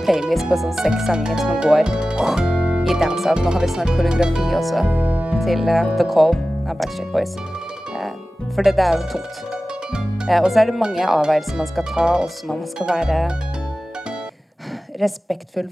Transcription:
Already playing: nylon-string guitar E4 F#4 G#4
0.07 mandolin B4
0.14 mandolin B4
0.22 mandolin B4
0.35 upright bass E2, accordion B3, nylon-string guitar E4 F#4 G#4
0.39 mandolin G#5
0.75 accordion A3, mandolin F#5
0.84 upright bass A1, nylon-string guitar A3, mandolin F#5
0.92 mandolin F#5
0.99 mandolin F#5
1.06 mandolin F#5
1.14 mandolin F#5
1.26 accordion C#4, mandolin A5
1.37 accordion C#4, nylon-string guitar F#4 A4 C#5, mandolin G#5
1.62 accordion A3, mandolin F#5
1.86 upright bass A1, accordion A3, nylon-string guitar F#4 A4 C#5, mandolin E5
1.93 mandolin E5
2.02 mandolin E5
2.10 mandolin E5
2.18 mandolin E5
2.27 mandolin E5
2.37 upright bass F1, nylon-string guitar F3, accordion A3, mandolin F5
2.86 accordion F3, nylon-string guitar F4 A4 C5, mandolin D5
2.94 mandolin D5
3.02 mandolin D5
3.10 mandolin D5
3.17 mandolin D5
3.23 mandolin D5
3.35 upright bass F1, accordion C3, nylon-string guitar F4 A4 C5, mandolin A4
3.43 mandolin A4
3.51 mandolin A4
3.60 mandolin A4
3.68 mandolin A4
3.74 mandolin A4
3.85 upright bass E1, nylon-string guitar E3, accordion E3, mandolin B4
4.11 accordion A3, mandolin F#5
4.22 accordion G#3, mandolin E5
4.33 accordion E3, nylon-string guitar E4 G#4 B4, mandolin B4
4.83 upright bass E1, nylon-string guitar E4 G#4 B4
5.32 upright bass A1, nylon-string guitar A3
5.82 nylon-string guitar F#4 A4 C#5
6.32 upright bass C#2, nylon-string guitar C#3
6.84 upright bass F#2, nylon-string guitar F#3, mandolin C#5
7.36 nylon-string guitar F#4 G#4 A4, mandolin D5
7.46 mandolin D5
7.55 mandolin D5
7.61 mandolin D5
7.69 mandolin D5
7.77 mandolin D5
7.86 nylon-string guitar F#4 G#4 A4, mandolin C#5
8.39 upright bass B1, nylon-string guitar B3
8.64 mandolin F5
8.90 nylon-string guitar B4 C#5 D5, mandolin F#5
9.01 mandolin F#5
9.08 mandolin F#5
9.16 mandolin F#5
9.24 mandolin F#5
9.30 mandolin F#5
9.37 mandolin F#5
9.42 nylon-string guitar B4 C#5 D5
9.46 mandolin F#5
9.52 mandolin F#5
9.69 mandolin C#5
9.82 mandolin D5
9.92 upright bass G#1, nylon-string guitar G#3, mandolin F5
10.20 mandolin F#5
10.43 nylon-string guitar F#4 G#4 B4, mandolin F5
10.84 mandolin F#5
10.95 nylon-string guitar F#4 G#4 B4, mandolin G#5
11.24 mandolin F5
11.47 upright bass C#2, nylon-string guitar C#3, mandolin E5
11.86 mandolin D5
11.97 nylon-string guitar C#4 E4 B4, mandolin E5
12.07 mandolin E5
12.14 mandolin E5
12.21 mandolin E5
12.29 mandolin E5
12.37 mandolin E5
12.49 nylon-string guitar C#4 E4 B4
12.76 mandolin G#5
12.88 mandolin F#5
13.01 upright bass C#2, nylon-string guitar C#3, mandolin E5
13.30 mandolin F#5
13.41 mandolin G#5
13.53 nylon-string guitar C#4 E4 A4, mandolin A5
13.95 mandolin F#5
14.05 nylon-string guitar C#4 E4 A4, mandolin E5

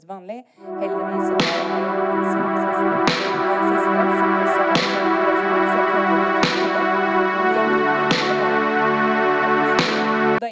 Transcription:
0.56 supersaw synth G3 E4 F#4
1.40 snare
3.07 snare
4.75 snare
6.43 snare
7.27 supersaw synth D3 A3
8.11 snare
9.79 snare

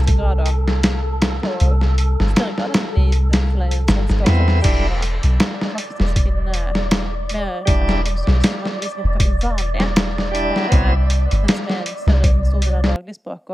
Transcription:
Already playing: 808-style bass C2, synth texture A4
0.07 kick, closed hi-hat
0.46 closed hi-hat
0.68 snare
0.83 snare, closed hi-hat
1.22 snare, closed hi-hat
1.43 snare
1.60 808-style bass C2, closed hi-hat
1.81 snare
1.98 closed hi-hat
2.20 808-style bass G1, snare
2.36 snare, closed hi-hat
2.58 snare
2.74 snare, closed hi-hat
2.96 808-style bass C2
3.12 closed hi-hat
3.33 snare, closed hi-hat
3.71 closed hi-hat
3.88 808-style bass G1, snare, closed hi-hat
4.10 808-style bass G1, snare
4.24 808-style bass E2, tonewheel organ B3 C4 E4, snare, closed hi-hat
4.48 snare
4.62 808-style bass E1, tonewheel organ G3 D4 E4, synth texture D5, kick, closed hi-hat, crash
5.02 closed hi-hat
5.23 808-style bass B1, closed hi-hat
5.40 snare, closed hi-hat
5.61 snare
5.78 closed hi-hat
6.00 808-style bass E1, snare
6.16 kick, closed hi-hat
6.54 closed hi-hat
6.75 snare
6.91 snare, closed hi-hat
7.29 closed hi-hat
7.65 808-style bass E1, tonewheel organ G3 D4 E4, kick, closed hi-hat
7.89 snare
8.06 closed hi-hat
8.27 808-style bass B1, snare
8.44 snare, closed hi-hat
8.65 snare
8.82 closed hi-hat
9.04 808-style bass E1
9.20 kick, closed hi-hat
9.41 closed hi-hat
9.58 closed hi-hat
9.80 snare
9.96 snare, closed hi-hat
10.18 snare
10.31 tonewheel organ G3 D4 E4, closed hi-hat
10.56 snare
10.69 808-style bass C2, tonewheel organ B3 C4 E4, kick, closed hi-hat
11.10 closed hi-hat
11.31 808-style bass G1, closed hi-hat
11.48 snare, closed hi-hat
11.70 snare
11.86 closed hi-hat
12.06 808-style bass C2, snare
12.24 kick, closed hi-hat
12.62 closed hi-hat
12.84 snare

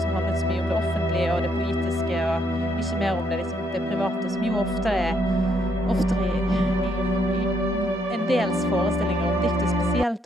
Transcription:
Already playing: sub bass E2, string section E3 G3 B3 E5
4.10 sub bass G1, string section F#3
5.92 string section D5
8.16 sub bass D2, string section F3
8.33 string section D4
9.97 string section A4

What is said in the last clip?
som handlet så mye om det offentlige og det politiske, og ikke mer om det, liksom, det private, som jo ofte er oftere i, i, i en dels forestillinger om dikt, og spesielt